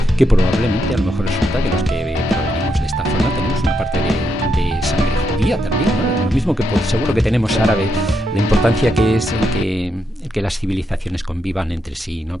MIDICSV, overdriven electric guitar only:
0, 0, Header, 1, 2, 480
1, 0, Start_track
1, 0, Key_signature, 1, "minor"
1, 0, Tempo, 444115
1, 103, Time_signature, 4, 2, 24, 8
1, 10407, End_track
2, 0, Start_track
2, 0, Title_t, "Overdriven electric guitar"
2, 0, Program_c, 0, 29
2, 419, Note_on_c, 0, 64, 99
2, 422, Note_on_c, 0, 61, 94
2, 425, Note_on_c, 0, 55, 101
2, 429, Note_on_c, 0, 46, 87
2, 555, Note_off_c, 0, 46, 0
2, 564, Note_off_c, 0, 55, 0
2, 568, Note_off_c, 0, 61, 0
2, 568, Note_on_c, 0, 46, 79
2, 572, Note_off_c, 0, 64, 0
2, 576, Note_on_c, 0, 55, 85
2, 581, Note_on_c, 0, 61, 79
2, 585, Note_on_c, 0, 64, 73
2, 945, Note_off_c, 0, 46, 0
2, 950, Note_off_c, 0, 55, 0
2, 952, Note_off_c, 0, 61, 0
2, 954, Note_off_c, 0, 64, 0
2, 1370, Note_on_c, 0, 64, 115
2, 1371, Note_on_c, 0, 61, 97
2, 1378, Note_on_c, 0, 55, 98
2, 1380, Note_on_c, 0, 46, 80
2, 1512, Note_off_c, 0, 46, 0
2, 1518, Note_off_c, 0, 55, 0
2, 1525, Note_on_c, 0, 46, 67
2, 1526, Note_off_c, 0, 61, 0
2, 1528, Note_off_c, 0, 64, 0
2, 1531, Note_on_c, 0, 55, 75
2, 1539, Note_on_c, 0, 61, 78
2, 1541, Note_on_c, 0, 64, 70
2, 1904, Note_off_c, 0, 46, 0
2, 1907, Note_off_c, 0, 55, 0
2, 1911, Note_off_c, 0, 61, 0
2, 1912, Note_off_c, 0, 64, 0
2, 2328, Note_on_c, 0, 66, 110
2, 2336, Note_on_c, 0, 62, 104
2, 2340, Note_on_c, 0, 55, 87
2, 2343, Note_on_c, 0, 52, 95
2, 2484, Note_off_c, 0, 52, 0
2, 2488, Note_off_c, 0, 55, 0
2, 2489, Note_off_c, 0, 62, 0
2, 2494, Note_off_c, 0, 66, 0
2, 2497, Note_on_c, 0, 52, 76
2, 2501, Note_on_c, 0, 55, 69
2, 2502, Note_on_c, 0, 62, 74
2, 2508, Note_on_c, 0, 66, 86
2, 2870, Note_off_c, 0, 52, 0
2, 2872, Note_off_c, 0, 55, 0
2, 2872, Note_off_c, 0, 62, 0
2, 2875, Note_off_c, 0, 66, 0
2, 3302, Note_on_c, 0, 66, 100
2, 3311, Note_on_c, 0, 62, 104
2, 3313, Note_on_c, 0, 55, 86
2, 3314, Note_on_c, 0, 52, 87
2, 3452, Note_off_c, 0, 52, 0
2, 3458, Note_off_c, 0, 55, 0
2, 3458, Note_off_c, 0, 62, 0
2, 3461, Note_off_c, 0, 66, 0
2, 3465, Note_on_c, 0, 52, 67
2, 3471, Note_on_c, 0, 55, 72
2, 3471, Note_on_c, 0, 62, 77
2, 3477, Note_on_c, 0, 66, 65
2, 3834, Note_off_c, 0, 52, 0
2, 3837, Note_off_c, 0, 55, 0
2, 3837, Note_off_c, 0, 62, 0
2, 3840, Note_off_c, 0, 66, 0
2, 4258, Note_on_c, 0, 66, 108
2, 4261, Note_on_c, 0, 62, 101
2, 4263, Note_on_c, 0, 55, 96
2, 4269, Note_on_c, 0, 52, 86
2, 4404, Note_off_c, 0, 52, 0
2, 4412, Note_off_c, 0, 55, 0
2, 4416, Note_off_c, 0, 66, 0
2, 4417, Note_on_c, 0, 52, 83
2, 4421, Note_off_c, 0, 62, 0
2, 4424, Note_on_c, 0, 55, 80
2, 4429, Note_on_c, 0, 66, 85
2, 4432, Note_on_c, 0, 62, 89
2, 4791, Note_off_c, 0, 52, 0
2, 4794, Note_off_c, 0, 55, 0
2, 4796, Note_off_c, 0, 66, 0
2, 4798, Note_off_c, 0, 62, 0
2, 5218, Note_on_c, 0, 66, 109
2, 5226, Note_on_c, 0, 55, 86
2, 5226, Note_on_c, 0, 62, 95
2, 5230, Note_on_c, 0, 52, 82
2, 5371, Note_off_c, 0, 52, 0
2, 5374, Note_off_c, 0, 55, 0
2, 5380, Note_off_c, 0, 66, 0
2, 5383, Note_off_c, 0, 62, 0
2, 5384, Note_on_c, 0, 52, 76
2, 5387, Note_on_c, 0, 55, 73
2, 5392, Note_on_c, 0, 66, 81
2, 5394, Note_on_c, 0, 62, 72
2, 5754, Note_off_c, 0, 52, 0
2, 5756, Note_off_c, 0, 55, 0
2, 5758, Note_off_c, 0, 66, 0
2, 5759, Note_off_c, 0, 62, 0
2, 6184, Note_on_c, 0, 63, 116
2, 6188, Note_on_c, 0, 62, 100
2, 6191, Note_on_c, 0, 57, 88
2, 6197, Note_on_c, 0, 47, 88
2, 6334, Note_off_c, 0, 47, 0
2, 6336, Note_off_c, 0, 57, 0
2, 6340, Note_off_c, 0, 62, 0
2, 6343, Note_off_c, 0, 63, 0
2, 6347, Note_on_c, 0, 47, 73
2, 6349, Note_on_c, 0, 57, 77
2, 6353, Note_on_c, 0, 62, 81
2, 6357, Note_on_c, 0, 63, 86
2, 6716, Note_off_c, 0, 47, 0
2, 6717, Note_off_c, 0, 57, 0
2, 6719, Note_off_c, 0, 62, 0
2, 6721, Note_off_c, 0, 63, 0
2, 7143, Note_on_c, 0, 63, 110
2, 7151, Note_on_c, 0, 62, 98
2, 7156, Note_on_c, 0, 57, 91
2, 7158, Note_on_c, 0, 47, 86
2, 7290, Note_off_c, 0, 47, 0
2, 7291, Note_off_c, 0, 57, 0
2, 7295, Note_off_c, 0, 62, 0
2, 7303, Note_off_c, 0, 63, 0
2, 7303, Note_on_c, 0, 47, 62
2, 7304, Note_on_c, 0, 57, 66
2, 7308, Note_on_c, 0, 62, 84
2, 7316, Note_on_c, 0, 63, 73
2, 7674, Note_off_c, 0, 47, 0
2, 7675, Note_off_c, 0, 57, 0
2, 7676, Note_off_c, 0, 62, 0
2, 7680, Note_off_c, 0, 63, 0
2, 8100, Note_on_c, 0, 63, 113
2, 8107, Note_on_c, 0, 62, 95
2, 8110, Note_on_c, 0, 57, 90
2, 8115, Note_on_c, 0, 47, 98
2, 8252, Note_off_c, 0, 47, 0
2, 8260, Note_off_c, 0, 57, 0
2, 8260, Note_off_c, 0, 62, 0
2, 8261, Note_off_c, 0, 63, 0
2, 8265, Note_on_c, 0, 47, 74
2, 8273, Note_on_c, 0, 57, 83
2, 8273, Note_on_c, 0, 62, 89
2, 8281, Note_on_c, 0, 63, 91
2, 8635, Note_off_c, 0, 47, 0
2, 8639, Note_off_c, 0, 57, 0
2, 8639, Note_off_c, 0, 62, 0
2, 8643, Note_off_c, 0, 63, 0
2, 9068, Note_on_c, 0, 63, 105
2, 9072, Note_on_c, 0, 62, 88
2, 9079, Note_on_c, 0, 57, 90
2, 9084, Note_on_c, 0, 47, 85
2, 9207, Note_off_c, 0, 47, 0
2, 9214, Note_off_c, 0, 57, 0
2, 9216, Note_off_c, 0, 62, 0
2, 9220, Note_on_c, 0, 47, 73
2, 9225, Note_off_c, 0, 63, 0
2, 9227, Note_on_c, 0, 57, 70
2, 9229, Note_on_c, 0, 62, 81
2, 9236, Note_on_c, 0, 63, 83
2, 9593, Note_off_c, 0, 47, 0
2, 9596, Note_off_c, 0, 57, 0
2, 9597, Note_off_c, 0, 62, 0
2, 9601, Note_off_c, 0, 63, 0
2, 10021, Note_on_c, 0, 66, 103
2, 10026, Note_on_c, 0, 62, 100
2, 10027, Note_on_c, 0, 55, 87
2, 10034, Note_on_c, 0, 52, 89
2, 10169, Note_off_c, 0, 52, 0
2, 10175, Note_off_c, 0, 55, 0
2, 10181, Note_off_c, 0, 62, 0
2, 10182, Note_off_c, 0, 66, 0
2, 10182, Note_on_c, 0, 52, 89
2, 10188, Note_on_c, 0, 55, 92
2, 10194, Note_on_c, 0, 62, 79
2, 10197, Note_on_c, 0, 66, 89
2, 10407, Note_off_c, 0, 52, 0
2, 10407, Note_off_c, 0, 55, 0
2, 10407, Note_off_c, 0, 62, 0
2, 10407, Note_off_c, 0, 66, 0
2, 10407, End_track
0, 0, End_of_file